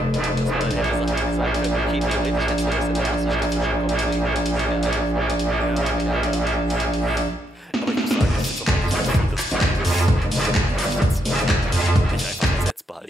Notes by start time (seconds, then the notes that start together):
Already playing: F1
0.14 closed hi-hat
0.24 closed hi-hat
0.37 closed hi-hat
0.61 closed hi-hat
0.71 A#1, closed hi-hat
0.84 closed hi-hat
1.08 closed hi-hat
1.17 closed hi-hat
1.54 closed hi-hat
1.64 closed hi-hat
2.01 closed hi-hat
2.11 closed hi-hat
2.25 closed hi-hat
2.48 closed hi-hat
2.58 closed hi-hat
2.72 closed hi-hat
2.95 closed hi-hat
3.05 closed hi-hat
3.42 closed hi-hat
3.52 closed hi-hat
3.89 closed hi-hat
3.99 closed hi-hat
4.12 closed hi-hat
4.36 closed hi-hat
4.46 closed hi-hat
4.59 closed hi-hat
4.83 closed hi-hat
4.93 closed hi-hat
5.30 closed hi-hat
5.39 closed hi-hat
5.76 closed hi-hat
5.86 closed hi-hat
6.00 closed hi-hat
6.23 closed hi-hat
6.33 closed hi-hat
6.47 closed hi-hat
6.70 closed hi-hat
6.80 closed hi-hat
6.94 closed hi-hat
7.17 closed hi-hat
7.74 snare
7.87 snare
7.97 snare
8.11 snare
8.21 F1, kick, closed hi-hat, crash, cabasa
8.34 closed hi-hat, cabasa
8.44 open hi-hat, cabasa
8.58 closed hi-hat, cabasa
8.68 F2, kick, clap, closed hi-hat, cabasa
8.81 cabasa
8.91 G#1, open hi-hat, cabasa
9.04 F1, closed hi-hat, cabasa
9.14 D#1, kick, closed hi-hat, cabasa
9.28 cabasa
9.38 clap, open hi-hat, cabasa
9.51 G#1, closed hi-hat, cabasa
9.61 kick, clap, closed hi-hat, cabasa
9.75 closed hi-hat, cabasa
9.85 F2, open hi-hat, cabasa
9.98 closed hi-hat, cabasa
10.08 F1, kick, closed hi-hat, cabasa
10.22 closed hi-hat, cabasa
10.32 F1, open hi-hat, cabasa
10.45 closed hi-hat, cabasa
10.55 kick, clap, closed hi-hat, cabasa
10.68 G1, cabasa
10.78 open hi-hat, cabasa
10.92 closed hi-hat, cabasa
11.02 kick, closed hi-hat, cabasa
11.16 closed hi-hat, cabasa
11.25 F1, open hi-hat, cabasa
11.39 closed hi-hat, cabasa
11.49 kick, clap, closed hi-hat, cabasa
11.62 G1, closed hi-hat, cabasa
11.72 F2, open hi-hat, cabasa
11.86 closed hi-hat, cabasa
11.96 F1, kick, closed hi-hat, cabasa
12.09 closed hi-hat, cabasa
12.19 open hi-hat, cabasa
12.33 closed hi-hat, cabasa
12.43 F2, kick, clap, closed hi-hat, cabasa
12.56 cabasa
12.66 G#1, open hi-hat, cabasa